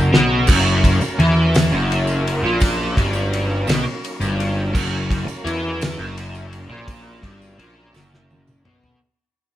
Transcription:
Already playing: F#2 C#3 F#3 A#5
0.12 B1 B2, snare
0.47 F#1 F#2 F#3 A#3 C#4 A#4, kick, crash, tambourine
0.84 kick, ride
1.01 muted picked electric bass stroke, muted overdriven electric guitar stroke, tambourine
1.19 E2 E3, ride
1.55 snare, ride, tambourine
1.72 F#1 F#2
1.90 ride, tambourine
2.07 tambourine
2.27 ride
2.43 A#1 A#2
2.60 kick, ride, tambourine
2.97 G1 G2, kick, ride
3.13 tambourine
3.33 ride
3.67 B1 B2, snare, ride, tambourine
4.04 ride, tambourine
4.20 G1 G2, tambourine
4.40 ride
4.73 F#1 F#2, kick, crash, tambourine
5.11 kick, ride
5.26 muted overdriven electric guitar stroke, muted picked electric bass stroke, tambourine
5.44 E2 E3, ride
5.81 snare, ride, tambourine
5.98 F#1 F#2
6.17 ride, tambourine
6.35 tambourine
6.53 ride
6.69 A#1 A#2
6.88 kick, ride, tambourine
7.23 G1 G2, kick, ride
7.42 tambourine
7.58 A#1 A#2, ride, tambourine
7.93 F#1 F#2, snare, tambourine
8.14 snare
8.30 high tom, tambourine
8.47 mid tom, tambourine
8.64 B1 B2, mid tom
8.83 floor tom, tambourine

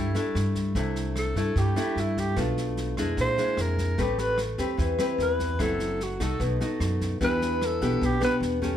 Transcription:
Already playing: G2 G3 A3 D4 E4
0.15 A3 D4 E4, snare
0.35 G2, cross-stick, snare
0.55 kick, snare
0.75 C2 C3 A3 D4 E4, kick, snare
0.95 snare
1.16 A4, cross-stick, snare
1.35 G2 A3 D4 E4, kick, snare
1.56 G2 G3 G4, kick, snare
1.76 A3 D4 E4, cross-stick, snare
1.96 G2, snare
2.00 E4
2.17 G4, kick, snare
2.36 B1 B2 A3 D4 F4, kick, cross-stick, snare
2.57 snare
2.77 snare
2.97 F2 G#3 D4 E4, kick, cross-stick, snare
3.17 A#1 A#2, kick, snare
3.21 C5
3.38 G#3 D4 E4, snare
3.57 F2 A#4, cross-stick, snare
3.78 kick, snare
3.98 A1 A3 C4 G4 B4, kick, snare
4.02 G4
4.18 B4, snare
4.38 cross-stick, snare
4.58 E2 C4 G4 B4, kick, snare
4.77 E2 E3, kick, snare
4.99 C4 G4 B4, cross-stick, snare
5.18 E2, snare
5.22 B4
5.39 kick, snare
5.59 F#1 F#3 C4 E4 A4, kick, cross-stick, snare
5.79 snare
6.00 F#4, snare
6.20 C2 A3 D#4 F#4 A4, kick, cross-stick, snare
6.40 B1 B2, kick, snare
6.61 A3 D#4 F#4, snare
6.80 F#2, cross-stick, snare
7.01 kick, snare
7.21 E2 E3 B3 D4 G4 B4, kick, snare
7.41 snare
7.61 cross-stick, snare
7.66 A4
7.81 B1 B3 D4 G4, kick, snare
8.01 B1 B2 G4, kick, snare
8.21 B3 D4 G4 B4, cross-stick, snare
8.40 E2, snare
8.62 A3 C#4 G4, kick, snare

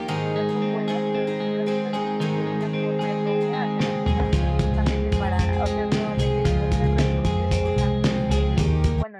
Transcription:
Already playing: A#3 D#4 G4
0.08 G#2 D#3 G#3 C4 D#4 G#4
0.36 G#3
0.49 G#3 C4 D#4 G#4
0.62 C4
0.88 G#3 C4 D#4 G#4
1.15 C4
1.27 G#3 C4 D#4 G#4
1.40 G#3
1.66 G#3 C4 D#4 G#4
1.93 G#3 C4 D#4 G#4
2.20 G#2 D#3 G#3 C4 D#4 G#4
2.46 G#3
2.61 G#3 C4 D#4 G#4
2.73 C4
2.99 G#3 C4 D#4 G#4
3.27 C4
3.41 G#3 C4 D#4 G#4
3.53 G#3
3.79 G#3 C4 D#4 G#4, snare
4.06 G#3 C4 D#4 G#4, mid tom
4.20 floor tom
4.33 C#2 C#3 F3 G#3 C4 G#4, kick, closed hi-hat
4.59 G#3, kick, closed hi-hat
4.72 C#2 G#3 C4 G#4
4.86 C4, snare, closed hi-hat
5.12 F2 F3 G#3 C4 G#4, kick, closed hi-hat
5.39 C4, kick, closed hi-hat
5.53 G#3 C4 G#4
5.64 C2 G#3, closed hi-hat
5.92 F3 G#3 C4 G#4, snare, closed hi-hat
6.18 C2 F3 G#3 C4 G#4, closed hi-hat
6.45 C#2 C#3 F3 G#3 C4 G#4, kick, closed hi-hat
6.71 G#3, kick, closed hi-hat
6.83 C#2 G#3 C4 G#4
6.98 C4, snare, closed hi-hat
7.24 F2 F3 G#3 C4 G#4, kick, closed hi-hat
7.51 C4, kick, closed hi-hat
7.65 G#3 C4 G#4
7.76 C2 G#3, closed hi-hat
8.04 F3 G#3 C4 G#4, snare, closed hi-hat
8.30 C#2 F3 G#3 C4 G#4, closed hi-hat
8.57 D#2 D#3 A#3 D#4 G4, kick, closed hi-hat
8.84 A#3, kick, closed hi-hat
8.97 D#2 A#3 D#4 G4

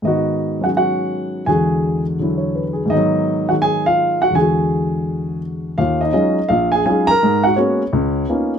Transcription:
0.02 G#2 D#3 B3 D#4 D#5
0.07 F#4
0.60 F#3 C#4 G#4 F#5
0.66 F#4
0.77 F#4 F#5
1.46 E2 D3 G#3 F#4 G#4 G#5
2.19 D3 F#3 E4
2.38 C#5
2.55 B4
2.73 G#4
2.86 G#2 D#3
2.90 B3 D#4 D#5
2.96 F#3
3.49 D#3 G#3 D#4 F#4 F#5
3.62 G#4 G#5
3.86 F4 F5
4.22 F#4 F#5
4.30 E2 D3
4.35 G#3 G#4 G#5
4.41 F#4
5.78 D#2 F4 F5
6.01 D#4 D#5
6.13 F#3 G#3 C#4 D#4 F4 D#5
6.49 A#1 F4 F5
6.72 G#4 G#5
6.86 F#3 G#3 C#4 D#4 F4 G#4 G#5
7.07 A#4 A#5
7.23 G#2 G#3
7.44 F#4 F#5
7.56 G#3 A#3 B3 C#4 F#4 C#5
7.93 C#2
8.29 A#3 B3 C#4 D#4 F4

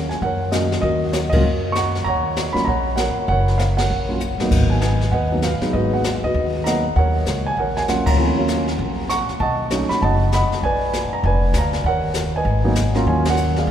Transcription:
Already playing: D#2 A#4 C#5
0.09 G#5, snare
0.22 F#2 A#4 C#5 F#5, brush sweep, kick
0.51 F#3 A#3 C#4 F#4 A#4 D#5 F5, snare, hi-hat pedal
0.72 snare
0.81 D#2 F#4 A#4 D#5, brush sweep, kick
1.12 C#5, snare, hi-hat pedal
1.30 C#2 F#3 A#3 A#4 D#5, kick, ride
1.34 C#4 F4 F#4
1.43 F#2, brush sweep
1.72 A#5 C#6, snare, hi-hat pedal
1.77 F#5
1.95 snare
2.04 D#2 C#5 A#5, brush sweep, kick
2.08 F#5
2.36 snare, hi-hat pedal
2.53 F#3 A#3 C#4 F4 B5, muted upright bass stroke, snare
2.65 A#1 C#5 F#5 A#5, brush sweep, kick
2.96 F#5, snare, hi-hat pedal
3.00 A#4 C#5
3.16 muted upright bass stroke
3.28 F#1 A#4 C#5 F#5, brush sweep, kick
3.48 snare
3.58 F5, snare, hi-hat pedal
3.77 A#4 C#5 F#5, snare, ride
3.90 A#1, brush sweep
4.09 F#3 A#3 C#4 F4
4.20 hi-hat pedal
4.38 A#1 F#3 A#3 B3 D#4, snare
4.51 G#1, brush sweep, kick, crash
4.70 G#5
4.81 B4 D#5 G#5, snare, hi-hat pedal
5.01 snare
5.12 D#2 B4 D#5 F#5, brush sweep, kick
5.32 F#3 A#3 B3 D#4
5.42 B4 F5, snare, hi-hat pedal
5.61 F#3 G#3 B3 D#4, muted upright bass stroke, snare
5.73 G#1 F#4 B4 D#5, brush sweep, kick
5.94 F#5
6.04 snare, hi-hat pedal
6.23 D#2 F#4 B4 D#5
6.34 D#2, brush sweep, kick
6.64 F#3 A#3 B3 D#4 D#5 F#5 A#5, snare, hi-hat pedal
6.96 D#2 A#4 C#5 F#5, brush sweep, kick
7.25 C#2, snare, hi-hat pedal
7.46 G#5
7.57 A#1 A#4 C#5 F#5, brush sweep, kick
7.77 G#5, snare
7.88 F#3 A#3 C#4 F4 F#5, snare, hi-hat pedal
8.06 D2 C#5 F#5 A#5, kick, ride
8.17 D#2 F3 A3 C4 E4, brush sweep
8.38 F#3 A#3 C#4 F4
8.48 snare, hi-hat pedal
8.68 snare
8.78 A#1, brush sweep, kick
9.09 F#5 A#5 C#6, snare, hi-hat pedal
9.29 muted upright bass stroke, snare
9.40 B1 D#5 F#5 A5, brush sweep, kick
9.70 F#3 A3 C#4 D#4, snare, hi-hat pedal
9.89 B5, muted upright bass stroke, snare
10.02 F#1 D#5 F#5 A5, brush sweep, kick
10.32 D#5 F#5 B5, snare, hi-hat pedal
10.50 muted upright bass stroke, snare
10.63 A#1 B4 D5 G#5, brush sweep, kick
10.93 snare, hi-hat pedal
11.12 A#5, muted upright bass stroke
11.23 F1 B4 G#5, brush sweep, kick
11.28 D5
11.53 D2, snare, hi-hat pedal
11.58 D5 F5 A#5
11.73 snare
11.84 D#2 C#5 F#5, brush sweep, kick
11.88 A#4
12.14 snare, hi-hat pedal
12.36 B4 D#5 G#5
12.45 G#1, brush sweep, kick
12.64 F#3 A#3 B3 D#4
12.75 snare, hi-hat pedal
12.94 F#3 A#3 C#4 F4 A#5, snare
13.06 D#2 C#5 G#5, brush sweep, kick
13.25 snare, ride
13.30 A#4 C#5 F#5
13.37 hi-hat pedal
13.56 G#4 D5 F5, snare
13.67 A#1

